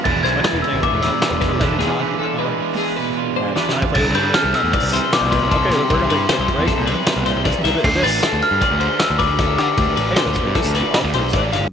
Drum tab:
CC |x-----------------------------|------------------------------|x-----------------------------|------------------------------|
RD |---x--x--x--x--x--x--x--x--x--|------------------------------|---x--x--x--x--x--x--x--x--x--|x--x--x--x--x--x--x--x--x--x--|
SD |---o--o--------o--o--o--o--o--|------------------------o-o---|------o--o-----o--o--------o--|------o-----o-----o--o--o--o--|
BD |o-----------o--------o--o-----|----------------------------o-|o-----------o--------o--o-----|o--------o--o-----------o-----|

CC |x-----------------------------|------------------------------|
RD |---x--x--x--x--x--x--x--x--x--|x--x--x--x--x--x--x--x--x--x--|
SD |---o--o-----o-----o-----o--o--|------o-----o--o--o--o--o--o--|
BD |o-----------o--------o--o-----|o--------o--o-----------o-----|